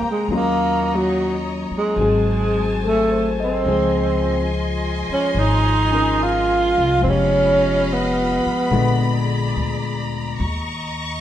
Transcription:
Already playing: G#3 A#3 C4 D#4 G4 C5 G5 A#5
0.02 muted upright bass stroke
0.11 G#3
0.28 D#2 F#3 A#3 C#4 D#4 C#5 D#5
0.32 A#3 F4
0.96 F#3
1.71 muted upright bass stroke
1.78 G#3
1.96 G#1 F#3 C4 F#4 C5 G#5 A5
2.00 D#4 G#4
2.84 A3 A4
3.12 C5
3.40 C4 D#5
3.66 C#2 F3 G#3 D#4 F4 G#4 C5 D#5 G#5 C6
5.09 muted upright bass stroke
5.13 C#4
5.35 G#1
5.39 D#4
5.91 C#4 D#4 F4 A#4
6.22 F4
6.78 C2
6.99 F3 G#3 F5
7.03 F1 B3 C4 D#4 D#5 B5
7.09 C#4 G4
7.93 B3
8.46 muted upright bass stroke
8.71 A#1 A#2 D3 G#3 B3 F4 G#4 D5 A#5
9.56 D2
10.40 D#2 D#5 C#6

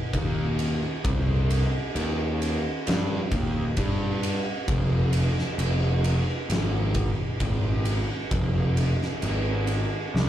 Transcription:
0.13 D#2, kick, ride
0.59 ride
1.04 C2, kick, ride
1.50 ride
1.95 D#2, ride
2.42 ride
2.87 G2, snare, ride
3.31 D#2, kick, ride
3.77 G2, kick, ride
4.23 ride
4.68 F1, kick, ride
5.13 ride
5.39 snare
5.58 F1, ride
6.04 ride
6.49 G#1, snare, ride
6.94 kick, ride
7.40 G#1, kick, ride
7.85 ride
8.31 F1, kick, ride
8.77 ride
9.02 snare
9.22 G#1, ride
9.67 ride
10.14 C2, snare

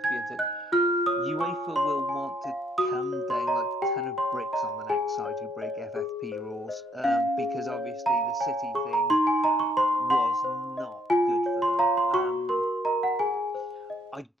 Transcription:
Already playing: D#4 C5 G#5 F#6 G#6
0.04 G#5 G#6
0.39 D#5 F#6
0.72 F4 F6
1.06 C#5 D#6
1.40 G#5 C#6
1.76 C#5 C6
2.09 G#5
2.44 F5
2.78 F#4 D#6
3.13 C#5
3.30 C6
3.47 C#5 D#5 A#5
3.82 G4 G5
4.18 C#5 C6
4.53 C#5 D#5 A#5
4.89 G#4 G#5
5.25 C#5
5.62 C#5 D#5
5.96 G#4
6.32 C5
6.68 C5 D#5
7.04 C#4 F5
7.38 G#4
7.72 C#5
8.06 F5 A#5
8.40 C#5 G#5
8.75 G#4 C#6
8.93 A#5
9.10 D#4 C6
9.27 G#5
9.44 D#5 A#5
9.60 C#6
9.77 C5 C6
10.10 F#5 C6
10.44 C5
10.77 D#5
11.10 F4 G#5
11.46 C#5
11.62 C6
11.79 C#5 F5 A#5
11.97 C6
12.13 F#4 C#6
12.49 A#4 C6
12.85 A#4 D#5 A#5
13.03 F#5
13.19 G#4 G#5
13.55 C5
13.90 D#5

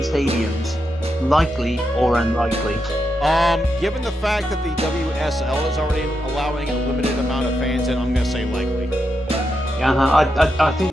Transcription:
Already playing: C#2 E4 G4 A#4 C#5
0.25 D#2 E4 G4 A#4 C#5, snare, ride
0.64 E4 G4 A#4 C#5, ride
1.00 E4 G4 A#4 C#5, snare, ride
1.38 C#2 E4 G#4 B4 D#5, kick, ride
1.77 E4 G#4 B4 C#5 D#5, ride
2.14 E4 G#4 B4 C#5 D#5, ride
2.50 G#1 E4 G#4 B4 D#5, snare, ride
2.55 C#5
2.89 E4 G#4 B4 C#5 D#5, ride
3.26 E4 G#4 B4 C#5 D#5, ride
3.64 B1 E4 G#4 B4 D#5, kick, ride
4.02 E4 G#4 B4 D#5, ride
4.39 E4 F#4 G#4 B4 D#5, ride
4.77 C#2 E4 G#4 B4 D#5, snare, ride
4.82 C#4
5.15 E4 G#4 B4 D#5, ride
5.52 E4 F#4 G#4 B4 D#5, snare, ride
5.90 G#1 D#4 F#4 A#4 B4 D#5, kick, ride
6.27 F#4 A#4 B4 D#5, ride
6.66 B3 F#4 A#4 B4 D#5, ride
7.03 A#1 F#4 A#4 B4 D#5, snare, ride
7.40 F#4 A#4 B4 D#5, ride
7.78 F#4 A#4 B4 D#5, ride
8.15 B1 F#4 A#4 B4 D#5, kick, ride
8.53 F#4 A#4 B4 D#5, ride
8.91 F#4 A#4 B4 C#5, ride
9.27 C#2 F#4 A#4 B4 C#5, snare, ride
9.33 F#5
9.52 D#5
9.65 F#4 A#4 B4 C#5, ride
9.71 D5
9.90 C#5
10.04 F#4 A#4 B4 D#5, snare, ride
10.08 B4
10.28 G#4
10.41 D#2 F#4 A#4 B4 D#5, kick, ride
10.45 F#4
10.64 D#4
10.78 C#4 F#4 A#4 B4 D#5, ride

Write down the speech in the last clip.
stadiums? Likely or unlikely? Um, given the fact that the WSL is already allowing a limited amount of fans in, I'm going to say likely. Yeah, uh-huh. I, I, I, think